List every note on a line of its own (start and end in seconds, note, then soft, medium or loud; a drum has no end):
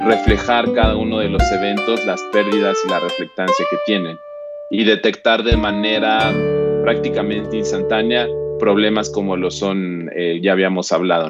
0.00 0.24 D3 medium
0.00 2.38 D4 medium
0.10 1.37 G4 medium
0.10 0.25 F5 medium
0.27 0.80 D3 medium
0.27 0.30 C#5 soft
0.27 0.63 D5 medium
0.27 kick medium
0.66 1.38 B3 medium
0.83 1.21 F#2 medium
0.83 kick medium
1.21 1.40 E2 medium
1.39 1.88 D2 medium
1.39 2.38 F#4 medium
1.39 1.77 F5 loud
1.39 kick medium
1.77 1.95 D5 medium
1.97 2.33 D5 medium
2.33 2.51 C5 medium
2.52 2.88 A4 medium
2.89 3.07 C5 medium
3.09 3.19 C5 medium
3.48 5.49 D5 medium
5.52 6.15 D#2 medium
5.52 6.17 D#4 medium
5.52 kick medium
5.96 6.16 C#4 medium
6.18 9.68 D2 medium
6.18 9.37 D5 medium
6.23 9.73 D3 medium
6.28 7.32 F#3 medium
6.33 7.38 A3 medium
6.39 7.32 F#4 medium
7.32 10.43 F#4 medium
7.38 10.46 A4 medium
7.44 10.49 D5 medium